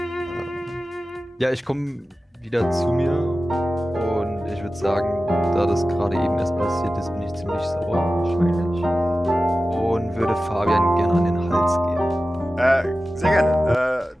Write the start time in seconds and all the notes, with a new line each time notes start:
Already playing: F2 C4 D#4 F4 G#4
2.60 F2 G4 C5 D#5 G5
3.06 C3
3.49 C4 A#4 D#5 G5 A#5
3.94 G#4 D5 F5 G#5
4.41 D#4
4.81 G4 G#4 G5
4.86 C5 D#5
5.28 F2 G#4 D5 F5 G#5
5.72 C3
6.13 C4 A#4 D#5 A#5
6.18 G5
6.56 G#4 C5 C6
6.62 F5 G#5
7.06 D#4
7.46 G#4 A#4 A#5
7.51 D#5 G5
7.92 F2 D5 G5 D6
7.97 A#5
8.40 F3
8.82 C4 A#4 D#5 G5 A#5
9.26 G4 A4 A5
9.30 D5 F5
9.76 D4
10.19 G4 D5 D6
10.25 G5 A#5
10.65 F2 C5 F5 C6
10.70 A5
11.12 F3
11.50 C4 D#5 C6 D#6
11.56 A5
11.96 G4 D5 G5 D6
12.00 A#5
12.40 D4
12.84 G4
13.23 D#2 A#4 D#5 A#5
13.28 G5
13.68 A#2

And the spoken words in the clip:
Ähm, ja, ich komme wieder zu mir und ich würde sagen, da das gerade eben erst passiert ist, bin ich ziemlich sauer wahrscheinlich. Und würde Fabian gerne an den Hals gehen. Äh, sehr gerne. Äh,